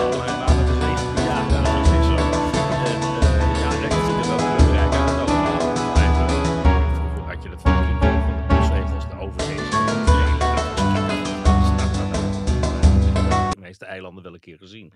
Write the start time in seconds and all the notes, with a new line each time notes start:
Already playing: B2 F#3 B3 D4 F#4 F#5
0.00 B4 D5
0.12 muted cavaquinho stroke, pandeiro, tamborim, maracas
0.27 F#3 B3 D4 B4 D5 F#5, pandeiro, maracas
0.48 F#2 B2, pandeiro, tamborim, maracas, surdo
0.66 B4 D5 F#5, pandeiro, maracas
0.80 F#3 B3 D4 B4 D5 F#5, pandeiro
0.96 B2 B4 D5 F#5, pandeiro, maracas
1.16 C#3 A3 B3 E4 A4 B4 C#5 A5, pandeiro, tamborim, maracas, surdo
1.34 A3 B3 E4 B4 C#5 A5, pandeiro, maracas
1.49 C#4, muted cavaquinho stroke, pandeiro, surdo
1.65 C#3 A3 B3 E4 B4 C#5 A5, pandeiro, tamborim, maracas
1.85 E3 E4, pandeiro, maracas, surdo
2.03 B4 C#5 A5, pandeiro, maracas
2.17 A3 B3 D4 E4 A4 B4 C#5 A5, pandeiro, tamborim
2.33 B4 C#5 A5, pandeiro, tamborim, maracas
2.53 C#3 A3 B3 E4 A4 B4 C#5 A5, pandeiro, maracas, surdo
2.72 B4 C#5 A5, pandeiro, tamborim, maracas
2.86 A3 B3 E4, muted cavaquinho stroke, pandeiro, tamborim, maracas
3.02 B4 C#5 A5, pandeiro, maracas
3.22 C#3, pandeiro, tamborim, maracas, surdo
3.40 A3 B3 E4 B4 C#5 A5, pandeiro, maracas
3.54 A4 B4 C#5 A5, pandeiro
3.69 D3 B4 C#5 A5, pandeiro, maracas
3.84 A3
3.90 E3 G#3 B3 D4 G#4 B4 E5, pandeiro, tamborim, maracas, surdo
4.08 G#4 B4 E5, pandeiro, maracas
4.23 B3, muted cavaquinho stroke, pandeiro, maracas
4.38 E3 B3 D4 G#4 B4 E5, pandeiro, tamborim, maracas
4.58 B2 D4, pandeiro, maracas, surdo
4.78 G#4 B4 E5, pandeiro, maracas
4.92 B3 C#4 D4 G#4 B4 E5, pandeiro, tamborim, maracas
5.08 G#4 B4 E5, pandeiro, tamborim, maracas
5.27 E3 D4 G#4 B4 E5, pandeiro, maracas, surdo
5.46 B3 D4 G#4 B4 E5, pandeiro, tamborim, maracas
5.59 B3, muted cavaquinho stroke, pandeiro, tamborim, maracas
5.76 G#4 B4 E5, pandeiro, maracas
5.96 B2 E3 B3 D4 G#4, pandeiro, tamborim, maracas, surdo
6.14 G#4 B4 E5, pandeiro, maracas
6.29 B3 C#4 D4 G#4 B4 E5, pandeiro, maracas
6.44 E3 G#4 B4 E5, pandeiro, maracas
6.64 F#2 F#3 A#3 C#4 F#4 A#4 C#5, surdo
7.65 F#2 F#3 A#3 C#4 F#4 A#4 C#5, surdo
8.01 A2 G3 A3 C#4 G4 A4 C#5, surdo
8.50 A2 G3 A3 C#4 G4 A4 C#5, surdo
9.39 D3, pandeiro, tamborim, maracas, surdo
9.57 A3 B3 F#4 D5, pandeiro, maracas
9.72 A2 C#5, pandeiro, maracas
9.88 A3 B3 F#4 A#4, pandeiro, tamborim, maracas
10.07 A2 D3 B4, pandeiro, maracas, surdo
10.26 D4, pandeiro, maracas
10.41 A3 B3 F#4, pandeiro, tamborim, maracas
10.57 A4, pandeiro, tamborim, maracas
10.77 G2 F#3 B3 D4 B4, pandeiro, maracas, surdo
10.95 A4, pandeiro, tamborim, maracas
11.09 F#3 B3 D4 G#4, pandeiro, tamborim
11.25 G4, pandeiro, maracas
11.45 G2 D3 F#4, pandeiro, tamborim, maracas, surdo
11.64 F#3 B3 D4, pandeiro, maracas
11.79 pandeiro, maracas
11.94 E3 B3 D4, pandeiro, maracas
12.14 G2, pandeiro, tamborim, maracas, surdo
12.33 pandeiro, maracas
12.47 B2, pandeiro, maracas, surdo
12.63 E3 B3 D4, pandeiro, tamborim, maracas
12.83 G2, pandeiro, maracas, surdo
13.02 pandeiro, maracas
13.16 E3 B3 D4 A4, pandeiro, tamborim
13.31 F#4, pandeiro, tamborim, maracas